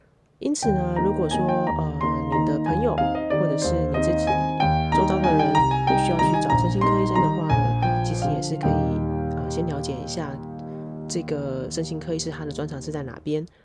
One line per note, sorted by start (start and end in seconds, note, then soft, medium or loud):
0.63 0.98 D#2 soft
0.63 0.98 G5 medium
0.96 1.30 A#3 soft
0.96 1.30 D#4 soft
0.96 1.33 A#5 medium
1.31 1.64 D#3 soft
1.31 1.64 A#3 soft
1.31 1.65 D#4 soft
1.31 1.50 G#5 medium
1.49 1.67 G5 medium
1.67 2.00 D#2 soft
1.67 2.00 A#5 medium
2.01 2.32 A#3 soft
2.01 2.32 D#4 soft
2.01 2.35 C6 medium
2.32 2.64 D#3 soft
2.32 2.64 A#3 soft
2.32 2.64 D#4 soft
2.32 2.66 A#5 medium
2.66 2.99 D#2 soft
2.66 2.99 G#5 medium
2.98 3.30 C4 soft
2.98 3.30 D#4 soft
2.98 3.15 F5 medium
3.15 3.32 D#5 medium
3.30 3.62 D#3 soft
3.30 3.62 C4 soft
3.30 3.62 D#4 soft
3.30 3.64 D5 medium
3.62 3.95 D#2 medium
3.62 3.95 C5 medium
3.94 4.26 C4 soft
3.94 4.27 D#4 soft
3.94 4.29 D#5 medium
4.27 4.59 D#3 soft
4.27 4.58 C4 soft
4.27 4.59 D#4 soft
4.27 4.61 G#5 medium
4.60 4.93 D#2 medium
4.60 4.93 G5 medium
4.92 5.23 G3 soft
4.92 5.24 D#4 soft
4.92 5.26 A#5 loud
5.24 5.55 D#3 soft
5.24 5.55 G3 soft
5.24 5.55 D#4 soft
5.24 5.41 G#5 medium
5.39 5.57 G5 medium
5.55 5.88 C2 medium
5.55 5.72 A#5 loud
5.71 5.89 G#5 medium
5.87 6.18 G3 soft
5.87 6.19 D#4 soft
5.87 6.21 G5 medium
6.19 6.50 D#3 soft
6.19 6.50 G3 soft
6.19 6.50 D#4 soft
6.19 6.36 A#5 loud
6.34 6.51 G#5 medium
6.50 6.84 A#1 medium
6.50 6.83 A#5 medium
6.81 7.14 G3 soft
6.81 7.14 D#4 soft
6.81 7.16 C6 medium
7.15 7.48 D#3 soft
7.15 7.48 G3 soft
7.15 7.48 D#4 soft
7.15 7.50 A#5 medium
7.50 7.84 A#1 medium
7.50 7.85 G#5 medium
7.82 8.20 F3 soft
7.82 8.20 F4 soft
7.82 8.23 G5 medium
8.22 8.61 D3 soft
8.22 8.61 F3 soft
8.22 8.61 F4 soft
8.22 8.64 F5 medium
8.63 12.37 D#2 medium
8.63 12.37 A#2 soft
8.63 12.37 G3 soft
8.63 12.38 A#3 soft
8.63 12.38 D#4 soft
8.63 12.38 G4 soft
8.63 12.37 G5 medium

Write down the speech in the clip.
因此呢，如果说呃你的朋友或者是你自己周遭的人有需要去找身心科医生的话呢，其实也是可以呃先了解一下这个身心科医师他的专长是在哪边，